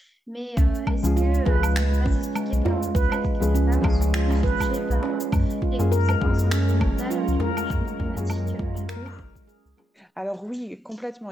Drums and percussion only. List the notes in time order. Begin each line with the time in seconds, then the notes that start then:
0.57 kick, cabasa
0.75 cabasa
0.87 kick, low woodblock
1.04 cabasa
1.17 cabasa
1.34 cabasa
1.46 kick, darbuka tek
1.63 cabasa, low woodblock
1.76 finger snap, cabasa
1.94 cabasa
2.05 kick, darbuka ka
2.23 cabasa
2.35 cabasa, low woodblock
2.53 cabasa
2.66 darbuka ka, darbuka dum
2.83 cabasa
2.95 kick, cabasa
3.12 cabasa, low woodblock
3.25 kick
3.42 darbuka ka, cabasa
3.55 cabasa
3.72 cabasa
3.83 kick, darbuka ka, darbuka tek, low woodblock
4.01 darbuka ka, cabasa
4.14 finger snap, cabasa
4.31 darbuka ka, cabasa
4.43 kick
4.60 kick, darbuka ka, cabasa, low woodblock
4.74 cabasa
4.91 cabasa
5.03 darbuka tek
5.20 cabasa
5.32 kick, cabasa, low woodblock
5.50 cabasa
5.62 kick
5.80 cabasa
5.93 cabasa
6.09 cabasa, low woodblock
6.21 kick, darbuka tek
6.39 cabasa
6.51 finger snap, cabasa
6.69 cabasa
6.81 kick, darbuka ka, low woodblock
6.98 cabasa
7.11 cabasa
7.28 cabasa
7.40 darbuka ka, darbuka dum
7.57 cabasa, low woodblock
7.70 kick, cabasa
7.87 cabasa
8.00 kick, darbuka dum
8.16 darbuka ka, cabasa
8.30 cabasa, low woodblock
8.47 cabasa
8.59 kick, darbuka ka, darbuka tek
8.75 darbuka ka, cabasa
8.89 finger snap, cabasa
9.05 darbuka ka, cabasa, low woodblock
9.19 kick
9.35 kick, darbuka ka, cabasa
9.49 cabasa
9.66 cabasa
9.78 darbuka tek, low woodblock
9.96 cabasa